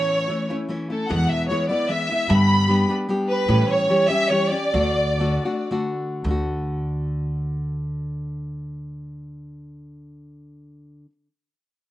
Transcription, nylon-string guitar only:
Already playing: A2 E3 A3 C#4 E4
0.29 E3 A3 C#4 E4
0.50 A3 C#4 E4
0.68 E3 A3 C#4 E4
0.90 A3 C#4 E4
1.09 E2 B2 E3 G#3 B3 E4
1.50 E3 G#3 B3 E4
1.69 E3 G#3 B3 E4
1.89 E3 G#3 B3 E4
2.10 E3 G#3 B3 E4
2.29 G2 D3 G3 B3 D4 G4
2.68 G3 B3 D4 G4
2.89 G3 B3 D4 G4
3.09 G3 B3 D4 G4
3.48 A2 E3 G3 C#4 G4
3.89 E3 G3 C#4 G4
4.09 G3 C#4 G4
4.30 E3 G3 C#4 G4
4.52 G3 C#4 G4
4.73 D3 A3 D4 F#4
5.19 D3 A3 D4 F#4
5.45 A3 D4 F#4
5.71 D3 A3 D4 F#4
6.24 D3 A3
6.28 D4 F#4

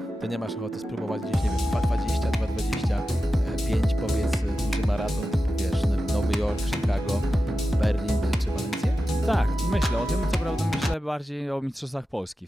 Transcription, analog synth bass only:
1.33 C#2
1.73 C#2
2.08 C#2
2.23 C#2
2.58 G#1
3.08 E2
3.22 G#1
3.73 C#2
4.09 C#2
4.23 C#2
4.59 G#1
5.33 C#2
5.73 C#2
6.09 C#2
6.23 C#2
6.59 G#1
7.09 E2
7.23 G#1
7.73 C#2
8.08 C#2
8.23 C#2
8.98 C#2
9.33 G#1
9.73 G#1
10.08 G#1
10.23 G#1
10.58 G#2

